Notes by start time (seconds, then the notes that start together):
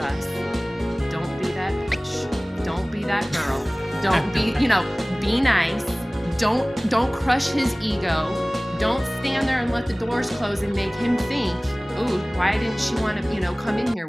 0.00 snare
0.09 F#1 F#3 A#3 C#4 F4 A#4, kick, crash, tambourine
0.35 A#3 C#4 F4 F#4, closed hi-hat, tambourine
0.44 A#3 C#4 F4 G#4
0.54 A#1, kick, snare, clap, closed hi-hat, tambourine
0.79 A#3 C#4 F4 G#4, kick, snare, closed hi-hat, tambourine
0.89 snare
0.98 C#2 C#3 E3 B3 C#4 E4 G4 G#4, kick, closed hi-hat, tambourine
1.05 G#4
1.24 B3 C#4 E4 G#4, closed hi-hat, tambourine
1.43 F#1 F#3 A3 C#4 E4 G#4, snare, clap, closed hi-hat, tambourine
1.50 A#3
1.68 A#3 E4 F#4 G#4, kick, closed hi-hat, tambourine
1.87 F#1 B2 F#3 A#3 D#4 F#4 A#4, kick, closed hi-hat, tambourine
2.13 B3 D#4 F#4 A#4, closed hi-hat, tambourine
2.22 B3 D#4 F#4 G#4
2.32 F#2 D#4 A#4, kick, snare, clap, closed hi-hat, tambourine
2.57 B3 D#4 F#4 G#4, kick, closed hi-hat, tambourine
2.67 snare
2.76 D#2, kick, closed hi-hat, tambourine
3.02 B3 D#4 F#4 B4, closed hi-hat, tambourine
3.21 G1, snare, clap, closed hi-hat, tambourine
3.47 B3 D#4 F#4 G#4, kick, closed hi-hat, tambourine
3.65 G#1 G#2 F#3 C4 D#4 F#4 G4 A#4, kick, closed hi-hat, tambourine
3.70 G#4
3.91 C4 D#4 F#4 G#4, closed hi-hat, tambourine
4.02 C4 D#4 F#4 G#4
4.10 A#1, kick, snare, clap, closed hi-hat, tambourine
4.35 C4 D#4 F#4 G#4, kick, snare, closed hi-hat, tambourine
4.46 snare
4.54 G#1 C4 D#4 G#4, kick, closed hi-hat, tambourine
4.80 C4 D#4 F#4 A#4, closed hi-hat, tambourine
4.98 C2 C4 D#4 G#4, snare, clap, closed hi-hat, tambourine
5.24 C4 D#4 F#4 A#4, kick, closed hi-hat, tambourine
5.43 C#2 C#3 E3 G#3 B3 C#4 F4 G#4, kick, closed hi-hat, tambourine
5.50 F3
5.67 C#4 F4 G#4 B4, closed hi-hat, tambourine
5.78 C#4 F4 G#4 B4
5.87 A#1 B3 F4 G#4, kick, snare, clap, closed hi-hat, tambourine
6.12 C#4 F4 G#4 B4, kick, closed hi-hat, tambourine
6.23 snare
6.31 G#1, kick, closed hi-hat, tambourine
6.56 C#4 F4 G#4 C#5, closed hi-hat, tambourine
6.76 F1, snare, clap, closed hi-hat, tambourine
7.00 C#4 F4 G#4 A#4, kick, closed hi-hat, tambourine
7.20 F#1 F#3 C#4 F4 A#4, kick, closed hi-hat, tambourine
7.45 C#4 F4 F#4 A#4, closed hi-hat, tambourine
7.55 C#4 F4 F#4 A#4
7.65 G#1, kick, snare, clap, closed hi-hat, tambourine
7.90 C#4 F4 F#4 G#4 A#4, kick, snare, closed hi-hat, tambourine
8.00 snare
8.09 A#1 A#2 F#3 C#4 E4 F#4 G#4 C#5, kick, closed hi-hat, tambourine
8.16 A#4
8.35 C#4 E4 F#4 A#4, closed hi-hat, tambourine
8.53 A#1, snare, clap, closed hi-hat, tambourine
8.79 C#4 E4 F#4 C#5, kick, closed hi-hat, tambourine
8.98 B1 B2 F#3 B3 D#4 F#4 A#4 D#5, kick, closed hi-hat, tambourine
9.23 B3 D#4 F#4 A#4, closed hi-hat, tambourine
9.32 B3 D#4 F#4 G#4
9.42 G#1, kick, snare, clap, closed hi-hat, tambourine
9.67 B3 D#4 F#4 C#5, kick, closed hi-hat, tambourine
9.86 A#1, kick, closed hi-hat, tambourine
10.11 B3 D#4 F#4 G#4 F#5, closed hi-hat, tambourine
10.30 G1 B4 D#5, snare, clap, closed hi-hat, tambourine
10.55 G#4 B4, kick, closed hi-hat, tambourine
10.60 C#5
10.74 G#1 G#2 F#3 B3 D#4 F#4 G#4 B4, kick, closed hi-hat, tambourine
11.00 B3 D#4 F#4 G#4, closed hi-hat, tambourine
11.11 B3 D#4 F#4 G#4
11.19 B1, kick, snare, clap, closed hi-hat, tambourine
11.45 B3 D#4 F#4 B4, kick, snare, closed hi-hat, tambourine
11.54 snare
11.63 C#2 B3 D#4 G#4, kick, closed hi-hat, tambourine
11.89 B3 D#4 F#4 A#4, closed hi-hat, tambourine
12.08 D#2 B3 D#4 G#4, snare, clap, closed hi-hat, tambourine
12.34 F2 B3 D#4 F#4 G#4, kick, closed hi-hat, tambourine
12.52 C#2 C#3 F#3 B3 C#4 F#4 G#4 B4, kick, closed hi-hat, tambourine
12.78 B3 C#4 F#4 G#4, closed hi-hat, tambourine
12.89 B3 C#4 F#4 G#4
12.97 D#2 B3 G#4, kick, snare, clap, closed hi-hat, tambourine
13.22 B3 C#4 F#4 G#4, kick, closed hi-hat, tambourine
13.32 snare
13.41 C#2 C#3 F3 B3 C#4 G#4, kick, closed hi-hat, tambourine
13.66 B3 C#4 F4 G#4, closed hi-hat, tambourine
13.85 F1 G#3 B3 F4, snare, clap, tambourine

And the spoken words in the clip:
us don't be that bitch. Don't be that girl. Don't be you know be nice don't don't crush his ego. Don't stand there and let the doors close and make him think oh why didn't she want to you know come in here